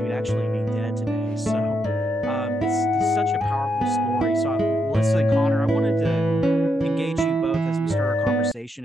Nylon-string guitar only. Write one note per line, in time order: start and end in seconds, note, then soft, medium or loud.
0.00 0.25 A2 soft
0.00 0.53 A3 soft
0.00 0.14 D4 soft
0.29 1.81 A2 soft
0.67 1.31 B3 soft
1.07 1.70 D4 soft
1.46 1.85 A3 soft
1.84 3.36 G#2 medium
2.23 2.85 B3 soft
2.61 3.24 E4 soft
3.01 3.65 G#3 soft
3.41 4.91 G#2 soft
3.81 4.43 B3 soft
4.21 4.80 E4 soft
4.59 4.95 G#3 soft
4.95 6.39 A2 medium
5.32 5.91 C#4 soft
5.69 6.28 E4 soft
6.05 6.66 E3 soft
6.43 7.03 C#4 soft
6.81 7.40 E3 soft
7.18 7.77 E4 soft
7.54 7.91 E3 soft
7.90 8.52 G#2 medium
8.27 8.52 B3 soft